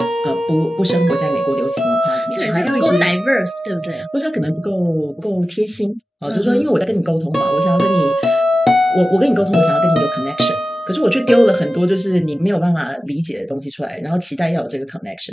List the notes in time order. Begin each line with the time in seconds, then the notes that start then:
0.00 A#4
0.89 B4
1.10 C#5
1.77 E5
2.67 C#5
2.86 D#5
7.34 C#5
7.80 C#5
8.23 E5
8.67 F#5
9.53 E5
9.96 D#5
10.40 D#5
11.28 C5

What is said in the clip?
呃，不不生活在美国流行文化里面，还要一直 diverse，对不对？或者他可能不够不够贴心啊，就是说，因为我在跟你沟通嘛，我想要跟你，我我跟你沟通，我想要跟你有 connection，可是我却丢了很多就是你没有办法理解的东西出来，然后期待要有这个 connection。